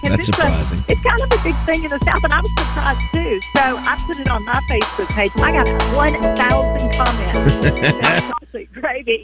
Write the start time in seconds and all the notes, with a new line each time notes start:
Already playing: B5
0.05 kick, claves, shaker
0.20 shaker
0.33 clap, shaker
0.48 B1, claves
0.61 kick, shaker
0.77 shaker
0.89 A1, kick, claves, shaker
1.18 shaker
1.32 clap, claves, shaker
1.46 shaker
1.73 E1, claves, shaker
1.89 shaker
2.02 A1, kick, shaker
2.16 claves
2.30 shaker
2.45 shaker
2.58 clap, claves, shaker
2.86 shaker
3.00 claves, shaker
3.14 kick, shaker
3.42 claves, shaker
3.55 clap, high conga, shaker
3.70 shaker
3.84 claves
3.98 E1, shaker
4.13 shaker
4.26 E1, kick, claves, shaker
4.54 kick, shaker
4.68 C#2, claves, shaker
4.82 clap, shaker
5.10 kick, claves, shaker
5.25 shaker
5.35 A1 A3 E4 A4 B4 G#5, kick, open hi-hat, shaker
5.40 C#5
5.66 claves, shaker
5.80 clap, open hi-hat, shaker
5.94 open hi-hat, shaker
6.08 claves
6.19 E1 A3 E4 G#4 B4 E5, shaker
6.24 C#5
6.36 open hi-hat, shaker
6.50 A1 E5, kick, open hi-hat, claves, shaker
6.79 E5, shaker
6.90 D#5, open hi-hat, claves, shaker
7.06 clap, open hi-hat, shaker
7.33 A3 E4 G#4 B4 C#5, claves, shaker
7.49 open hi-hat, shaker
7.59 B3 F#4 A4 C#5, kick, open hi-hat, shaker
7.64 D#5
7.77 claves
7.91 shaker
8.05 clap, open hi-hat, shaker
8.18 open hi-hat, claves, shaker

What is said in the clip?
Because that's it's a- surprising. it's kind of a big thing in the South, and I was surprised too. So I put it on my Facebook page. I got 1,000 comments about chocolate gravy.